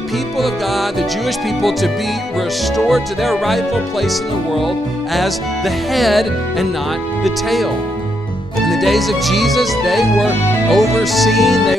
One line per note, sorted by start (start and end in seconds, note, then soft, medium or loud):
0.11 0.19 B1 soft
0.11 0.36 B2 soft
0.11 0.19 B2 soft
0.11 0.92 E4 medium
0.11 0.37 F#4 soft
0.11 0.17 A4 medium
0.11 0.37 D6 soft
0.38 0.47 B1 soft
0.38 0.47 B2 soft
0.38 0.64 B2 soft
0.38 0.66 F#4 soft
0.38 0.45 A4 medium
0.38 0.64 D6 soft
0.44 0.67 G#4 medium
0.66 0.75 B1 soft
0.66 0.91 B2 soft
0.66 0.75 B2 soft
0.66 0.93 F#4 soft
0.66 0.71 G4 medium
0.66 0.93 D6 soft
0.70 0.94 F#4 medium
0.94 1.03 B1 medium
0.94 1.02 B2 soft
0.94 1.20 B2 soft
0.94 1.55 B3 soft
0.94 1.76 D4 medium
0.94 1.55 D4 soft
0.94 1.21 F#4 soft
0.94 1.55 F#4 soft
0.94 1.09 D5 medium
0.94 1.20 D6 soft
1.08 1.22 E5 medium
1.21 1.31 B1 soft
1.21 1.30 B2 soft
1.21 1.48 B2 soft
1.21 1.49 F#4 soft
1.21 1.36 F#5 medium
1.21 1.49 D6 soft
1.34 1.50 G#5 medium
1.48 1.58 B1 soft
1.48 1.58 B2 medium
1.48 1.75 B2 soft
1.48 1.77 F#4 soft
1.48 1.62 F#5 medium
1.48 1.77 D6 soft
1.62 1.76 E5 medium
1.76 1.86 G#1 medium
1.76 1.85 G#2 medium
1.76 2.03 G#2 soft
1.76 2.61 B3 medium
1.76 2.58 B3 soft
1.76 2.58 D4 soft
1.76 2.05 G#4 soft
1.76 2.58 G#4 soft
1.76 2.04 D5 medium
1.76 2.04 B5 soft
2.04 2.14 G#1 soft
2.04 2.13 G#2 soft
2.04 2.31 G#2 soft
2.04 2.32 G#4 soft
2.04 2.19 G#5 medium
2.04 2.31 B5 soft
2.18 2.32 F#5 medium
2.32 2.42 G#1 soft
2.32 2.41 G#2 soft
2.32 2.59 G#2 soft
2.32 2.61 G#4 soft
2.32 2.45 E5 medium
2.32 2.60 B5 soft
2.46 2.61 D5 medium
2.59 2.69 C#2 soft
2.59 2.70 C#2 medium
2.59 2.87 C#2 medium
2.59 3.42 B3 soft
2.59 2.88 E4 medium
2.59 3.42 E4 soft
2.59 3.44 G#4 medium
2.59 2.87 C#5 medium
2.59 2.87 B5 soft
2.64 3.42 G#4 soft
2.87 2.97 C#2 soft
2.87 3.15 C#2 soft
2.87 2.98 C#2 soft
2.87 3.16 E4 soft
2.87 2.94 E5 medium
2.87 3.15 B5 soft
3.17 3.25 C#2 medium
3.17 3.42 C#2 soft
3.17 3.26 C#2 soft
3.17 3.45 E4 soft
3.17 3.46 D5 medium
3.17 3.44 B5 soft
3.44 3.53 F#1 medium
3.44 3.53 F#2 medium
3.44 3.70 F#2 soft
3.44 4.25 A3 soft
3.44 3.72 C#4 medium
3.44 4.26 C#4 soft
3.44 4.27 F#4 medium
3.44 4.26 F#4 soft
3.44 3.73 C#5 medium
3.44 3.71 A5 medium
3.72 3.81 F#1 soft
3.72 3.80 F#2 soft
3.72 3.99 F#2 soft
3.72 3.99 C#4 soft
3.72 3.80 B4 medium
3.72 3.99 A5 soft
4.00 4.09 F#1 soft
4.00 4.08 F#2 medium
4.00 4.26 F#2 soft
4.00 4.28 C#4 soft
4.00 4.29 A4 medium
4.00 4.27 A5 soft
4.28 4.37 B1 medium
4.28 4.37 B2 soft
4.28 4.54 B2 medium
4.28 5.09 A3 soft
4.28 5.13 D4 medium
4.28 4.55 D4 medium
4.28 5.09 D4 soft
4.28 5.10 F#4 soft
4.28 4.55 A5 soft
4.56 4.66 B1 medium
4.56 4.65 B2 soft
4.56 4.82 B2 soft
4.56 4.83 D4 soft
4.56 4.83 A5 soft
4.84 4.93 B1 soft
4.84 4.93 B2 soft
4.84 5.10 B2 soft
4.84 5.12 D4 soft
4.84 5.10 A5 soft
5.11 5.39 C#2 medium
5.11 5.39 C#2 soft
5.11 5.39 C#2 medium
5.11 5.94 A3 soft
5.11 5.96 E4 medium
5.11 5.94 E4 soft
5.11 5.95 A4 soft
5.11 5.20 C#5 medium
5.11 5.93 A5 medium
5.41 5.68 D2 soft
5.41 5.68 D2 medium
5.41 5.67 D2 soft
5.41 5.71 F#5 medium
5.69 5.96 E1 medium
5.69 5.96 E2 soft
5.69 5.95 E2 soft
5.69 5.85 E5 medium
5.84 5.97 D5 medium
5.97 6.24 D2 soft
5.97 6.25 D2 medium
5.97 6.24 A3 soft
5.97 6.80 B3 soft
5.97 6.84 F#4 soft
5.97 6.83 F#4 medium
5.97 6.80 F#4 soft
5.97 6.26 C#5 medium
5.97 6.02 D5 medium
5.97 6.82 B5 soft
6.26 6.53 E1 soft
6.26 6.53 E2 soft
6.26 6.52 E2 soft
6.26 6.55 B4 medium
6.55 6.82 F#1 soft
6.55 6.82 F#2 soft
6.55 6.81 F#2 soft
6.55 6.62 A4 medium
6.83 7.11 E1 soft
6.83 7.10 E2 medium
6.83 7.10 E2 soft
6.83 8.36 E4 soft
6.83 8.25 G#4 medium
6.83 8.13 G#4 medium
6.83 8.32 B5 soft
7.12 7.40 G#1 soft
7.12 7.39 G#2 soft
7.41 7.68 A1 soft
7.41 7.68 A2 soft
7.69 7.97 B1 medium
7.69 7.96 B2 soft
7.69 8.12 G#3 soft
7.69 8.12 B3 soft
7.69 8.33 E4 soft
7.98 8.26 G#1 soft
7.98 8.25 G#2 soft
8.28 8.54 F#1 soft
8.28 8.54 F#2 medium
8.28 8.53 F#2 soft
8.52 10.19 A3 medium
8.52 10.20 C#4 medium
8.52 10.21 E4 soft
8.52 8.63 A4 medium
8.52 8.63 A5 medium
8.56 8.65 A1 medium
8.56 8.64 A2 medium
8.56 8.82 A2 medium
8.56 9.37 C#4 medium
8.56 8.83 A5 medium
8.84 9.12 C#2 medium
8.84 9.12 C#3 medium
8.84 9.10 C#3 medium
8.84 8.92 B4 medium
8.84 8.92 B5 medium
8.84 9.14 B5 medium
9.12 9.40 B1 medium
9.12 9.40 B2 medium
9.12 9.38 B2 medium
9.12 9.18 C#5 medium
9.12 9.25 C#6 medium
9.12 9.26 C#6 loud
9.26 9.40 D5 medium
9.26 9.39 D6 medium
9.26 9.41 D6 medium
9.40 9.49 C#2 medium
9.40 9.49 C#3 medium
9.40 9.66 C#3 medium
9.40 10.26 A3 medium
9.40 9.68 C#5 medium
9.40 9.68 C#6 medium
9.40 9.69 C#6 medium
9.69 9.78 B1 medium
9.69 9.77 B2 medium
9.69 9.94 B2 medium
9.69 9.83 B4 medium
9.69 9.83 B5 medium
9.69 9.82 B5 medium
9.82 9.88 A4 medium
9.82 9.97 A5 medium
9.82 9.99 A5 medium
9.96 10.25 A1 medium
9.96 10.25 A2 medium
9.96 10.23 A2 medium
9.96 10.04 G#4 medium
9.96 10.24 G#5 medium
9.96 10.27 G#5 medium
10.21 10.53 G#2 medium
10.21 11.07 B3 medium
10.21 11.07 E4 medium
10.21 10.53 F#4 medium
10.21 10.54 F#5 medium
10.26 10.54 G#1 medium
10.26 10.51 G#2 medium
10.26 11.10 B3 medium
10.26 10.54 F#5 loud
10.53 10.83 A1 medium
10.53 10.82 A2 medium
10.53 10.80 A2 medium
10.53 10.68 E4 medium
10.53 10.67 E5 medium
10.53 10.68 E5 medium
10.68 10.82 D4 medium
10.68 10.82 D5 medium
10.68 10.83 D5 medium
10.82 10.92 B1 medium
10.82 10.91 B2 medium
10.82 11.09 B2 medium
10.82 11.11 E4 medium
10.82 11.12 E5 medium
10.82 11.12 E5 loud
11.08 11.39 A2 medium
11.08 11.75 A3 medium
11.08 11.75 C#4 medium
11.08 11.75 E4 medium
11.08 11.75 A5 medium
11.12 11.40 A1 medium
11.12 11.37 A2 medium
11.12 11.75 A4 medium
11.12 11.75 A5 loud
11.40 11.68 F#1 medium
11.40 11.68 F#2 medium
11.40 11.66 F#2 medium
11.68 11.75 G#1 medium
11.68 11.75 G#2 medium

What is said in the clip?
people of God, the Jewish people, to be restored to their rightful place in the world as the head and not the tail. In the days of Jesus, they were overseen, they